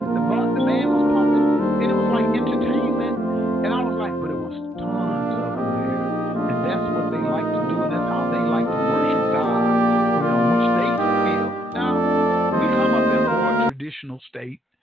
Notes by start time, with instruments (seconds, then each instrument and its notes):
Already playing: trumpet F4
0.05 bass trombone A#1, trombone A#3, french horn D4, cornet A#4
0.57 trombone C4
0.82 bass trombone D2, trombone D4, trumpet F4, french horn F4, cornet A#4
1.08 trumpet A#4
1.34 trumpet A4
1.59 bass trombone D#2, trombone G3, french horn D#4, cornet C5
2.12 trombone A3
2.38 bass trombone E2, trombone A#3, french horn D4, trumpet G4, cornet C5
2.64 trumpet G4
2.91 trumpet G4
3.16 bass trombone F2, trombone A3, french horn C4, trumpet F4, cornet C5
3.97 french horn F4
4.23 french horn D#4
4.49 french horn D4
4.75 bass trombone A#1, french horn F3, trombone A#3, trumpet D4, cornet F5
5.03 french horn G3
5.30 french horn A3
5.56 french horn A#3, trombone C4, trumpet G4, cornet D#5
5.83 french horn C4
5.96 trombone A#3
6.09 french horn D#4
6.34 trombone A3, french horn D4, trumpet F4, cornet D#5
6.60 french horn C4
6.87 french horn D4
7.12 trombone A3, french horn C4, trumpet D#4, cornet D#5
7.37 french horn A#3
7.63 french horn C4
7.88 bass trombone A#1, trombone A#3, french horn D4, trumpet F4, cornet D5
8.15 french horn C4
8.40 french horn A#3
8.66 bass trombone A1, french horn C4, trombone C4, trumpet A4, cornet D#5
8.92 french horn D4
9.18 french horn C4
9.44 bass trombone A#1, trombone A#3, french horn A#3, trumpet G4, cornet D5
10.21 trombone A#3, trumpet F4, cornet D5
10.97 bass trombone G2, trombone A#3, french horn D#4, trumpet G4, cornet D#5
11.74 bass trombone F2, trombone A3, french horn D4, trumpet A4, cornet D5
12.00 french horn D4
12.27 french horn C4
12.51 bass trombone D#2, trombone G3, trumpet C5, cornet D#5
12.90 trombone A3
13.27 bass trombone D2, french horn A#3, trombone A#3, trumpet A#4, cornet F5